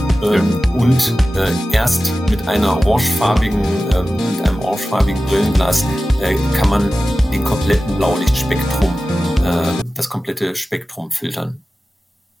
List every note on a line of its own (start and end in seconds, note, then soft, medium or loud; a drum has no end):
0.00 0.17 C2 medium
0.00 0.61 D#3 loud
0.00 0.61 A#3 medium
0.00 0.61 C4 medium
0.00 0.61 D4 medium
0.00 0.62 A#4 loud
0.00 0.60 C5 medium
0.00 0.60 A#5 medium
0.00 4.97 D#6 medium
0.09 kick loud
0.09 snare loud
0.09 closed hi-hat medium
0.24 closed hi-hat soft
0.37 0.57 F2 loud
0.37 open hi-hat medium
0.52 closed hi-hat medium
0.63 0.99 F2 medium
0.63 1.42 F3 medium
0.63 1.43 A#3 medium
0.63 1.43 C4 medium
0.63 1.43 D#4 medium
0.63 1.44 G4 loud
0.63 4.97 A#4 medium
0.63 4.97 G5 medium
0.63 kick loud
0.63 closed hi-hat medium
0.79 closed hi-hat medium
0.92 open hi-hat loud
1.07 1.15 A#2 medium
1.07 closed hi-hat medium
1.19 kick loud
1.19 snare loud
1.19 closed hi-hat medium
1.34 1.48 F1 loud
1.34 closed hi-hat medium
1.46 1.57 F2 medium
1.46 1.97 F3 medium
1.46 1.98 A#3 medium
1.46 1.98 C4 medium
1.46 1.98 D#4 medium
1.46 1.98 G4 medium
1.46 open hi-hat loud
1.60 closed hi-hat medium
1.73 1.86 F2 soft
1.73 kick loud
1.73 closed hi-hat medium
1.88 2.49 F2 medium
1.88 closed hi-hat medium
1.99 2.79 F3 loud
1.99 2.79 A#3 medium
1.99 2.79 C4 medium
1.99 2.80 D#4 medium
1.99 2.80 A#4 loud
1.99 open hi-hat loud
2.15 closed hi-hat medium
2.28 kick loud
2.28 snare loud
2.28 closed hi-hat medium
2.43 snare soft
2.43 closed hi-hat medium
2.55 2.75 D#2 loud
2.55 open hi-hat loud
2.70 closed hi-hat medium
2.81 3.17 F2 loud
2.81 3.60 F3 medium
2.81 3.61 A#3 medium
2.81 3.61 C4 medium
2.81 3.61 D#4 medium
2.81 3.62 G4 loud
2.81 kick loud
2.81 closed hi-hat medium
2.97 closed hi-hat medium
3.09 open hi-hat loud
3.24 3.33 A#2 medium
3.24 closed hi-hat soft
3.36 kick loud
3.36 snare loud
3.36 closed hi-hat medium
3.51 3.66 F1 loud
3.51 closed hi-hat medium
3.63 3.75 F2 medium
3.63 4.15 F3 medium
3.63 4.15 A#3 medium
3.63 4.15 C4 medium
3.63 4.16 D#4 medium
3.63 4.16 G4 medium
3.63 open hi-hat loud
3.80 closed hi-hat soft
3.92 4.18 F2 loud
3.92 kick loud
3.92 closed hi-hat medium
4.07 closed hi-hat medium
4.18 4.29 A#2 medium
4.18 4.30 F3 medium
4.18 4.30 A#3 medium
4.18 4.30 C4 medium
4.18 4.30 D#4 medium
4.18 4.30 A#4 loud
4.18 open hi-hat loud
4.32 4.97 F3 medium
4.32 4.97 A#3 medium
4.32 4.97 C4 medium
4.32 4.97 D#4 medium
4.32 4.98 G4 medium
4.32 closed hi-hat soft
4.45 kick loud
4.45 snare loud
4.45 closed hi-hat medium
4.61 closed hi-hat medium
4.73 open hi-hat loud
4.89 closed hi-hat soft
4.99 5.36 C2 loud
4.99 5.79 D#3 medium
4.99 5.79 A#3 medium
4.99 5.79 C4 medium
4.99 5.80 D4 medium
4.99 5.80 G4 loud
4.99 9.33 C5 medium
4.99 7.17 A#5 medium
4.99 9.82 D#6 medium
4.99 kick loud
4.99 closed hi-hat medium
4.99 tambourine medium
5.16 closed hi-hat soft
5.16 tambourine soft
5.27 open hi-hat loud
5.43 5.51 D#2 medium
5.43 closed hi-hat medium
5.43 tambourine medium
5.55 kick loud
5.55 snare loud
5.55 closed hi-hat medium
5.55 tambourine medium
5.70 5.84 G1 loud
5.70 closed hi-hat medium
5.70 tambourine soft
5.81 5.93 C2 medium
5.81 6.33 D#3 medium
5.81 6.34 A#3 medium
5.81 6.34 C4 medium
5.81 6.34 D4 medium
5.81 6.34 G4 loud
5.81 open hi-hat loud
5.98 closed hi-hat soft
5.98 tambourine medium
6.10 6.22 C2 soft
6.10 kick loud
6.10 closed hi-hat medium
6.10 tambourine medium
6.25 6.86 C2 medium
6.25 closed hi-hat medium
6.25 tambourine soft
6.35 7.15 D#3 loud
6.35 7.15 A#3 medium
6.35 7.16 C4 medium
6.35 7.16 D4 medium
6.35 7.16 A#4 loud
6.35 open hi-hat medium
6.52 closed hi-hat soft
6.52 tambourine medium
6.64 kick loud
6.64 snare loud
6.64 closed hi-hat medium
6.64 tambourine medium
6.79 snare soft
6.79 closed hi-hat medium
6.79 tambourine soft
6.91 7.12 A#1 loud
6.91 open hi-hat loud
7.07 closed hi-hat soft
7.07 tambourine medium
7.18 7.54 C2 loud
7.18 7.97 D#3 medium
7.18 7.97 A#3 medium
7.18 7.98 C4 medium
7.18 7.98 D4 medium
7.18 7.98 G4 loud
7.18 9.34 A5 medium
7.18 kick loud
7.18 closed hi-hat medium
7.18 tambourine medium
7.34 closed hi-hat medium
7.34 tambourine soft
7.46 open hi-hat loud
7.61 7.70 D#2 medium
7.61 closed hi-hat medium
7.61 tambourine medium
7.73 kick loud
7.73 snare loud
7.73 closed hi-hat medium
7.73 tambourine medium
7.88 8.02 G1 loud
7.88 closed hi-hat soft
7.88 tambourine soft
8.00 8.11 C2 loud
8.00 8.52 D#3 medium
8.00 8.52 A#3 medium
8.00 8.52 C4 medium
8.00 8.52 D4 medium
8.00 8.53 G4 loud
8.00 open hi-hat loud
8.15 closed hi-hat medium
8.15 tambourine medium
8.27 8.90 C2 loud
8.27 kick loud
8.27 closed hi-hat medium
8.27 tambourine medium
8.42 closed hi-hat medium
8.42 tambourine soft
8.54 9.33 D#3 loud
8.54 9.34 A#3 medium
8.54 9.34 C4 medium
8.54 9.34 D4 medium
8.54 9.34 A#4 loud
8.54 open hi-hat loud
8.70 closed hi-hat medium
8.70 tambourine medium
8.82 kick loud
8.82 snare loud
8.82 closed hi-hat medium
8.82 tambourine medium
8.97 closed hi-hat medium
8.97 tambourine soft
9.09 9.30 F2 loud
9.09 open hi-hat loud
9.24 closed hi-hat medium
9.24 tambourine medium
9.36 9.72 F2 loud
9.36 9.82 F3 medium
9.36 9.82 A#3 medium
9.36 9.82 C4 medium
9.36 9.82 D#4 medium
9.36 9.82 G4 loud
9.36 9.82 A#4 medium
9.36 9.82 G5 medium
9.36 kick loud
9.36 closed hi-hat medium
9.36 tambourine medium
9.52 closed hi-hat medium
9.52 tambourine soft
9.64 open hi-hat loud